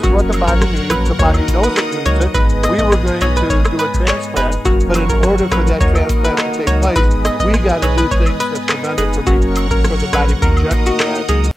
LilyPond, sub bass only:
\new Staff \with { instrumentName = "Sub bass" } { \clef bass \time 4/4 \key gis \minor \tempo 4 = 104 fis,,8. gis,,8. ais,,8 dis,8 r4 cis,8 | gis,,8. ais,,8. b,,8 gis,,8 r4 fis,,8 | fis,,8. gis,,8. ais,,8 dis,8 r4 cis,8 | gis,,8. ais,,8. b,,8 gis,,8 r4 fis,,8 |
fis,,8. gis,,8. ais,,8 dis,8 r4 cis,8 | }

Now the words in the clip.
is what the body needs. The body knows it needs it. We were going to do a transplant, but in order for that transplant to take place, we got to do things that prevent it from, re- from the body rejecting that.